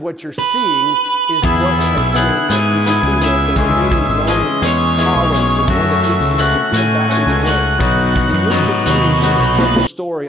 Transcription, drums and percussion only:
1.44 kick, closed hi-hat
1.80 closed hi-hat
2.15 closed hi-hat
2.50 closed hi-hat
2.86 closed hi-hat
3.21 closed hi-hat
3.56 kick, closed hi-hat
3.92 kick, closed hi-hat
4.28 closed hi-hat
4.63 closed hi-hat
4.98 closed hi-hat
5.34 closed hi-hat
5.68 kick, closed hi-hat
6.03 closed hi-hat
6.38 closed hi-hat
6.74 closed hi-hat
7.11 closed hi-hat
7.46 closed hi-hat
7.80 kick, closed hi-hat
8.16 kick, closed hi-hat
8.51 closed hi-hat
8.86 closed hi-hat
9.22 closed hi-hat
9.59 snare
9.76 snare

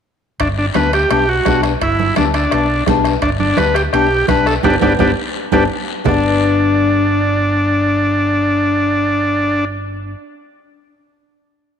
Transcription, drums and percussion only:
0.40 bombo low, bombo rim, high timbale, long guiro
0.74 bombo rim, high conga, high timbale, short guiro
0.93 bombo rim, high timbale, short guiro
1.10 bombo rim, high timbale, long guiro
1.45 bombo low, bombo rim, high conga, high timbale, low timbale, short guiro
1.63 bombo rim, high timbale, short guiro
1.81 bombo low, bombo rim, high timbale, long guiro
2.00 high conga
2.16 bombo rim, high conga, high timbale, short guiro
2.34 bombo rim, high timbale, short guiro
2.51 bombo rim, high timbale, long guiro
2.86 bombo low, bombo rim, high conga, high timbale, low timbale, short guiro
3.04 bombo rim, high timbale, short guiro
3.22 bombo low, bombo rim, high timbale, long guiro
3.40 high conga
3.57 bombo rim, high conga, high timbale, short guiro
3.75 bombo rim, high timbale, short guiro
3.93 bombo rim, high timbale, long guiro
4.28 bombo low, bombo rim, high conga, high timbale, short guiro
4.46 bombo rim, high timbale, short guiro
4.63 bombo low, high conga, high timbale, long guiro
4.81 bombo low, high conga, high timbale, long guiro
4.99 bombo low, high conga, high timbale, long guiro
5.52 bombo low, high conga, high timbale, long guiro
6.05 bombo low, low conga, low timbale, long guiro

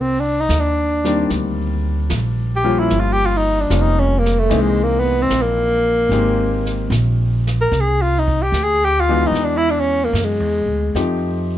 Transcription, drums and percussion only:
0.50 snare, hi-hat pedal
1.05 snare
1.30 brush sweep, snare
2.10 snare, hi-hat pedal
2.90 brush sweep, snare
3.70 snare, hi-hat pedal
4.26 snare
4.51 brush sweep, snare
5.31 snare, hi-hat pedal
6.11 brush sweep, snare
6.66 snare
6.92 snare, hi-hat pedal
7.47 snare
7.72 brush sweep, snare
8.28 kick
8.54 snare, hi-hat pedal
9.35 brush sweep, snare
10.15 snare, hi-hat pedal
10.96 brush sweep, snare

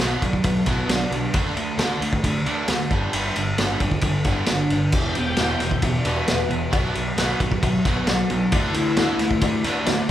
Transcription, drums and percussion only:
0.22 kick, ride
0.33 kick
0.44 kick, ride
0.66 kick, snare, ride
0.89 snare, ride
1.12 ride
1.34 kick, ride
1.57 ride
1.79 snare, ride
2.02 ride
2.13 kick
2.24 kick, ride
2.46 ride
2.68 snare, ride
2.91 kick, ride
3.13 ride
3.36 ride
3.58 snare, ride
3.80 kick, ride
3.91 kick
4.01 kick, ride
4.24 kick, snare, ride
4.46 snare, ride
4.70 ride
4.92 kick, crash
5.15 ride
5.37 snare, ride
5.60 snare, ride
5.71 kick
5.82 kick, ride
6.05 ride
6.28 snare, ride
6.50 ride
6.73 kick, ride
6.95 ride
7.18 snare, ride
7.40 kick, ride
7.52 kick
7.63 kick, ride
7.85 kick, snare, ride
8.07 snare, ride
8.30 ride
8.52 kick, ride
8.74 ride
8.97 snare, ride
9.19 snare, ride
9.31 kick
9.41 kick, ride
9.64 snare, ride
9.86 snare, ride

